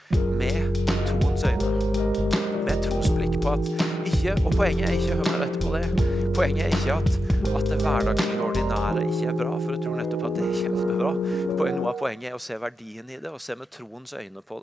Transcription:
0.11 F#1 F#3 F4, kick, closed hi-hat
0.15 G#4 A#4
0.50 closed hi-hat
0.75 closed hi-hat
0.87 F#4 D#5, snare, clap, closed hi-hat
1.05 G#4 F5
1.21 A#4 F#5, kick, closed hi-hat
1.44 F1 C#5 A#5, kick, closed hi-hat
1.57 G#1 G#3 G4, closed hi-hat
1.61 A#4 C5
1.81 closed hi-hat
1.93 G#3 G4, closed hi-hat
1.98 A#4 D#5
2.15 G1, closed hi-hat
2.31 snare, clap, closed hi-hat
2.54 F4 D5
2.68 F1 G4 D#5, closed hi-hat
2.91 A#4 G5, closed hi-hat
3.02 E1 E3 D#4, kick
3.06 F#4 G#4, closed hi-hat
3.41 G#1, closed hi-hat
3.66 closed hi-hat
3.79 snare, clap, closed hi-hat
4.13 F#1, kick, closed hi-hat
4.37 kick, closed hi-hat
4.48 F1 F3 E4, kick
4.52 G4 A4, closed hi-hat
4.73 closed hi-hat
4.83 F3 E4, closed hi-hat
4.89 G4 C5
5.07 closed hi-hat
5.24 snare, clap, closed hi-hat
5.60 E1, closed hi-hat
5.83 closed hi-hat
5.93 F#3 F4
5.97 F#1 G#4 A#4, kick, closed hi-hat
6.35 closed hi-hat
6.59 closed hi-hat
6.71 snare, clap, closed hi-hat
7.06 kick, closed hi-hat
7.30 F1, kick, closed hi-hat
7.40 G#1 G#3 G4
7.44 A#4 C5, closed hi-hat
7.66 closed hi-hat
7.77 G#3 G4, closed hi-hat
7.82 A#4 D#5
8.00 G1, closed hi-hat
8.17 snare, clap, closed hi-hat
8.40 D#5 C6
8.55 F1 D5 A#5, closed hi-hat
8.76 C5 G#5, closed hi-hat
8.88 E3 D#4
8.93 F#4 G#4
9.86 F#4 D#5
10.02 D#4 B4
10.23 B3 G#4
10.36 F#3 F4
10.40 G#4 A#4
10.72 F#3 F4
10.77 G#4 A#4
11.32 C#4 A#4
11.49 F4 C#5
11.68 A#4 F#5

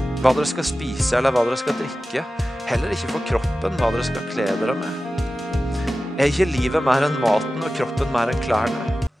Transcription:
Already playing: C2 F3 A#3 C4 D#4 G#4 F5 D#6
0.17 closed hi-hat
0.29 snare, closed hi-hat
0.65 C#2, closed hi-hat
1.00 D#2 C4 C5 A#5, kick, closed hi-hat
1.36 closed hi-hat
1.67 snare, closed hi-hat
2.04 A#3, closed hi-hat
2.39 kick, closed hi-hat
2.60 closed hi-hat
2.74 F2, kick, closed hi-hat
2.96 closed hi-hat
3.08 snare, closed hi-hat
3.30 kick
3.44 D#2, kick, closed hi-hat
3.77 F1 F3 C4 D#4 F4 G#4 C5 F5 D#6, kick, closed hi-hat
3.82 G#4
4.15 closed hi-hat
4.33 F3 C4 D#4
4.38 G#4
4.47 D#4, snare, closed hi-hat
4.83 open hi-hat
5.05 A#3
5.18 kick, closed hi-hat
5.39 closed hi-hat
5.50 C2 F3 C4 D#4, kick, closed hi-hat
5.55 G#4
5.75 closed hi-hat
5.87 snare, closed hi-hat
6.23 C#2, closed hi-hat
6.55 D#2 D#3 C4 G4 A#4 D#5 C6, kick, closed hi-hat
6.60 A#4
6.94 closed hi-hat
7.11 D#3 C4 G4
7.16 G#4
7.22 A#4, closed hi-hat
7.27 snare
7.62 A#3, open hi-hat
7.97 kick, closed hi-hat
8.18 closed hi-hat
8.30 F2 D#3 C4 G4, kick, closed hi-hat
8.35 A#4
8.54 closed hi-hat
8.67 snare, closed hi-hat
8.88 kick
9.02 D#2, kick, closed hi-hat

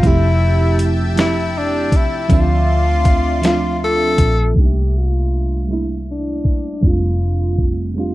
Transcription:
Already playing: F3
0.02 F1 F3 G3 C4 E4 E5 G5 A5, kick, closed hi-hat
0.07 A3 E4 G4
0.79 closed hi-hat
1.15 F3 A3 C4 E4, snare, closed hi-hat
1.20 E4 G4
1.58 D4
1.92 C2, kick, closed hi-hat
1.96 E4
2.28 D2 F3 A3 C4 D4 F4 D5 C6, kick, closed hi-hat
2.33 F4 E5
3.05 kick, closed hi-hat
3.42 F3 A3 C4 D4 F4, snare, closed hi-hat
3.46 F4
3.84 A4
4.18 A#1, kick, closed hi-hat
4.54 C2 G3 A3 A#3 D4, kick
4.59 D#4 G4
4.66 E5
4.98 F4
5.32 closed hi-hat
5.68 G3 A3 A#3 D4, finger snap, closed hi-hat
5.73 E4
6.11 D4
6.45 G1, kick, closed hi-hat
6.81 F1 G3 G#3 C4 D4, kick, closed hi-hat
6.86 A3 F4
7.58 kick, closed hi-hat
7.94 G3 A3 C4 D4, finger snap, closed hi-hat
7.99 F4 G4

